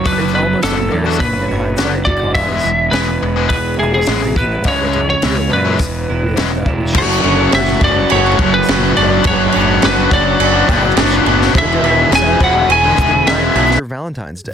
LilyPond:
<<
  \new Staff \with { instrumentName = "Lead electric guitar" } { \time 4/4 \key b \dorian \tempo 4 = 104 b'8 b'8 a'4 b'4. d''8 | e''4 b'4 b'8 gis'16 gis'8. b'8 | cis''8. cis''8. b'2 r8 | cis''4 e''8 d''8 cis''8. b'8. d''8 |
cis''4 b'8 d''2 r8 | e''4 gis''8 fis''8 gis''4 e''4 | }
  \new Staff \with { instrumentName = "Transistor combo organ" } { \time 4/4 \key b \dorian << { r1 | r1 | r1 | <fis'' cis'''>1~ |
<fis'' cis'''>1 | <e'' b''>1 | } \\ { r1 | r1 | r1 | <a' cis''>2.~ <a' cis''>8 <d' b'>8~ |
<d' b'>1 | gis'1 | } >> }
  \new Staff \with { instrumentName = "Clean electric guitar" } { \time 4/4 \key b \dorian fis8 b8 b8 d'8 cis''8 fis'8 d'8 fis'8 | e,8 e8 gis8 b8 gis'8 e'8 b8 e'8 | cis8 gis8 gis8 cis'8 e,8 e'8 b8 e'8 | fis8 cis'8 fis'8 a'8 fis'8 fis8 cis'8 fis8 |
fis8 d'8 fis'8 cis''8 fis'8 b8 d'8 b8 | e8 e'8 gis'8 b'8 gis'8 b8 e'8 b8 | }
  \new Staff \with { instrumentName = "Distorted electric guitar" } { \time 4/4 \key b \dorian <fis b d' fis'>16 <fis b d' fis'>16 r8 <fis b d' fis'>16 r8 <fis b d' fis'>16 r4 <fis b d' fis'>16 r8. | <e gis b gis'>16 <e gis b gis'>16 r8 <e gis b gis'>16 r8 <e gis b gis'>16 r4 <e gis b gis'>16 r8. | <e gis cis' e'>16 <e gis cis' e'>16 r8 <e gis cis' e'>16 r8 <e gis cis' e'>16 r4 <e gis b e'>16 r8. | <fis, cis fis a cis' fis'>8 <fis a cis' fis'>8 <fis, cis fis a cis' fis'>8 <fis a cis' fis'>8. <fis a cis' fis'>16 <fis a cis' fis'>8 <fis, cis fis a cis' fis'>8 <fis b d' fis'>16 <b d' fis'>16 |
<fis b d' fis'>8 <fis b d' fis'>8 <fis b d' fis'>8 <fis b d' fis'>8. <b d' fis'>16 <fis b d' fis'>8 <fis b d' fis'>8 <fis b d' fis'>16 <b d' fis'>16 | <e, b, e gis b gis'>8 <e gis b gis'>8 <e, b, e gis b gis'>8 <e gis b gis'>8. <e gis b gis'>16 <e gis b gis'>8 <e, b, e gis b gis'>8 <e gis b gis'>16 <e gis b gis'>16 | }
  \new Staff \with { instrumentName = "Picked electric bass" } { \clef bass \time 4/4 \key b \dorian fis,,4 fis,,8 e,8 fis,,8 fis,,8 fis,,8 fis,,8 | e,,8 e,,8 e,,8 e,,8 e,,8 e,,8 a,,4 | cis,4 cis,8 fis,8 e,,8 e,,8 e,,8 e,,8 | fis,,8 fis,,8 fis,,8 fis,,8 fis,,8 fis,,8 fis,,8 fis,,8 |
fis,,8 fis,,8 fis,,8 fis,,8 fis,,8 fis,,8 fis,,8 fis,,8 | e,,8 e,,8 e,,8 e,,8 e,,8 e,,8 e,,8 b,,8 | }
  \new DrumStaff \with { instrumentName = "Drums" } \drummode { \time 4/4 <hho bd>4 <hho sn>4 <hho bd>4 <hho sn>8 bd8 | <hho bd>4 <hho sn>4 <hho bd>4 <hho sn>8 bd8 | <hho bd>4 <hho sn>4 <hho bd>4 <hho sn>8 bd8 | <cymc bd>8 cymc8 <cymc sn>16 sn16 <cymc bd>8 cymc8 <cymc bd>8 <cymc sn>8 cymc8 |
<cymc bd>8 cymc8 <cymc sn>8 <cymc bd>8 cymc8 <cymc bd>8 <cymc sn>8 cymc16 sn16 | <cymc bd>8 cymc8 <cymc sn>8 <cymc bd>8 cymc8 <cymc bd>8 <cymc sn>8 cymc16 sn16 | }
>>